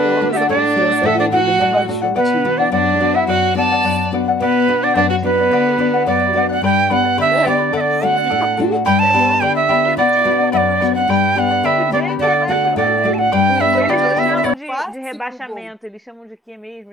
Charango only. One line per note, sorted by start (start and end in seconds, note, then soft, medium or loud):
0.00 0.19 A4 medium
0.00 0.20 D5 medium
0.00 0.20 F#5 medium
0.20 0.35 A4 medium
0.20 0.35 D5 medium
0.20 0.33 F#5 medium
0.35 0.48 D5 soft
0.35 0.49 F#5 soft
0.49 0.76 A4 medium
0.49 0.76 D5 medium
0.49 0.77 F#5 medium
0.77 0.91 A4 medium
0.77 0.91 D5 medium
0.77 0.90 F#5 medium
0.91 1.04 D5 soft
0.91 1.05 F#5 soft
1.05 1.31 A4 medium
1.05 1.31 D5 medium
1.05 1.32 F#5 medium
1.32 1.46 A4 medium
1.32 1.46 D5 medium
1.32 1.44 F#5 medium
1.46 1.60 D5 soft
1.46 1.60 F#5 soft
1.61 1.87 A4 medium
1.61 1.88 D5 medium
1.61 1.88 F#5 medium
1.88 2.03 A4 medium
1.88 2.02 D5 medium
1.88 2.00 F#5 medium
2.01 2.14 D5 soft
2.01 2.15 F#5 soft
2.15 2.43 B4 medium
2.15 2.44 D5 medium
2.15 2.44 F#5 medium
2.44 2.58 B4 medium
2.44 2.59 D5 medium
2.44 2.58 F#5 medium
2.59 2.71 D5 soft
2.59 2.71 F#5 soft
2.72 2.99 B4 medium
2.72 3.00 D5 medium
2.72 3.00 F#5 medium
3.01 3.14 B4 medium
3.01 3.15 D5 medium
3.01 3.15 F#5 medium
3.16 3.28 D5 soft
3.16 3.28 F#5 soft
3.29 3.56 B4 medium
3.29 3.57 D5 medium
3.29 3.57 F#5 medium
3.57 3.71 B4 medium
3.57 3.71 D5 medium
3.57 3.70 F#5 medium
3.71 3.84 D5 soft
3.71 3.85 F#5 soft
3.85 4.12 B4 medium
3.85 4.12 D5 medium
3.85 4.13 F#5 medium
4.13 4.26 B4 medium
4.13 4.27 D5 medium
4.13 4.27 F#5 medium
4.28 4.41 D5 soft
4.28 4.41 F#5 soft
4.42 4.68 B4 medium
4.42 4.68 D5 medium
4.42 4.69 F#5 medium
4.69 4.82 B4 medium
4.69 4.82 D5 medium
4.69 4.81 F#5 medium
4.82 4.95 D5 soft
4.82 4.96 F#5 soft
4.96 5.24 B4 medium
4.96 5.24 D5 medium
4.96 5.24 F#5 medium
5.25 5.38 B4 medium
5.25 5.38 D5 medium
5.25 5.37 F#5 medium
5.38 5.52 D5 soft
5.38 5.52 F#5 soft
5.53 5.78 B4 medium
5.53 5.79 D5 medium
5.53 5.79 F#5 medium
5.79 5.93 B4 medium
5.79 5.93 D5 medium
5.79 5.92 F#5 medium
5.94 6.06 D5 soft
5.94 6.07 F#5 medium
6.07 6.34 B4 medium
6.07 6.35 D5 medium
6.07 6.35 F#5 medium
6.36 6.49 B4 medium
6.36 6.49 D5 medium
6.36 6.48 F#5 medium
6.49 6.63 D5 soft
6.49 6.63 F#5 medium
6.63 6.91 G4 medium
6.63 6.89 B4 medium
6.63 6.89 D5 medium
6.63 6.89 G5 medium
6.63 6.89 B5 medium
6.90 7.04 B4 medium
6.90 7.03 D5 medium
6.90 7.04 G5 medium
6.90 7.03 B5 medium
7.04 7.17 B4 soft
7.04 7.17 D5 soft
7.04 7.17 B5 soft
7.18 7.46 G4 medium
7.18 7.44 B4 medium
7.18 7.44 D5 medium
7.18 7.43 G5 medium
7.18 7.45 B5 medium
7.44 7.58 B4 medium
7.44 7.58 D5 medium
7.44 7.59 G5 medium
7.44 7.57 B5 medium
7.58 7.74 B4 soft
7.58 7.72 D5 soft
7.58 7.73 B5 soft
7.72 8.00 A4 medium
7.72 8.00 D5 medium
7.72 8.02 F#5 medium
8.01 8.16 A4 medium
8.01 8.16 D5 medium
8.01 8.15 F#5 medium
8.16 8.29 D5 soft
8.16 8.30 F#5 medium
8.30 8.56 A4 medium
8.30 8.56 D5 medium
8.30 8.57 F#5 medium
8.57 8.72 A4 medium
8.57 8.72 D5 medium
8.57 8.71 F#5 medium
8.72 8.85 D5 soft
8.72 8.85 F#5 medium
8.85 9.14 G4 medium
8.85 9.13 B4 medium
8.85 9.13 D5 medium
8.85 9.12 G5 medium
8.85 9.13 B5 medium
9.13 9.28 B4 medium
9.13 9.28 D5 medium
9.13 9.28 G5 medium
9.13 9.27 B5 medium
9.29 9.41 B4 soft
9.29 9.41 D5 soft
9.29 9.41 B5 soft
9.41 9.69 G4 medium
9.41 9.68 B4 medium
9.41 9.69 D5 medium
9.41 9.68 G5 medium
9.41 9.69 B5 medium
9.69 9.83 B4 medium
9.69 9.83 D5 medium
9.69 9.83 G5 medium
9.69 9.83 B5 medium
9.84 9.97 B4 soft
9.84 9.97 D5 soft
9.84 9.98 B5 soft
9.98 10.24 B4 medium
9.98 10.25 D5 medium
9.98 10.25 F#5 medium
10.25 10.39 B4 medium
10.25 10.38 D5 medium
10.25 10.37 F#5 medium
10.38 10.51 D5 soft
10.38 10.52 F#5 soft
10.52 10.79 B4 medium
10.52 10.80 D5 medium
10.52 10.81 F#5 medium
10.80 10.95 B4 medium
10.80 10.95 D5 medium
10.80 10.94 F#5 medium
10.95 11.08 D5 soft
10.95 11.09 F#5 soft
11.09 11.37 G4 medium
11.09 11.35 B4 medium
11.09 11.36 D5 medium
11.09 11.35 G5 medium
11.09 11.37 B5 medium
11.36 11.51 B4 medium
11.36 11.50 D5 medium
11.36 11.51 G5 medium
11.36 11.49 B5 medium
11.51 11.64 B4 soft
11.51 11.64 D5 soft
11.51 11.64 B5 soft
11.64 11.93 G4 medium
11.64 11.93 B4 medium
11.64 11.93 D5 medium
11.64 11.92 G5 medium
11.64 11.93 B5 medium
11.93 12.07 B4 medium
11.93 12.08 D5 medium
11.93 12.07 G5 medium
11.93 12.07 B5 medium
12.08 12.22 B4 soft
12.08 12.21 D5 soft
12.08 12.21 B5 soft
12.22 12.48 A4 medium
12.22 12.50 D5 medium
12.22 12.50 F#5 medium
12.50 12.63 A4 medium
12.50 12.64 D5 medium
12.50 12.63 F#5 medium
12.64 12.76 D5 soft
12.64 12.77 F#5 soft
12.77 13.03 A4 medium
12.77 13.04 D5 medium
12.77 13.05 F#5 medium
13.04 13.18 A4 medium
13.04 13.18 D5 medium
13.04 13.17 F#5 medium
13.18 13.31 D5 soft
13.18 13.31 F#5 medium
13.32 13.60 G4 medium
13.32 13.59 B4 medium
13.32 13.59 D5 medium
13.32 13.58 G5 medium
13.32 13.60 B5 medium
13.59 13.74 B4 medium
13.59 13.73 D5 medium
13.59 13.74 G5 medium
13.59 13.72 B5 medium
13.73 13.88 B4 soft
13.73 13.89 D5 soft
13.73 13.88 B5 soft
13.89 14.17 G4 medium
13.89 14.15 B4 medium
13.89 14.16 D5 medium
13.89 14.15 G5 medium
13.89 14.16 B5 medium
14.16 14.30 B4 medium
14.16 14.29 D5 medium
14.16 14.30 G5 medium
14.16 14.28 B5 medium
14.29 14.42 B4 soft
14.29 14.42 D5 medium
14.29 14.44 B5 soft
14.43 14.54 B4 medium
14.43 14.54 D5 medium
14.43 14.54 F#5 medium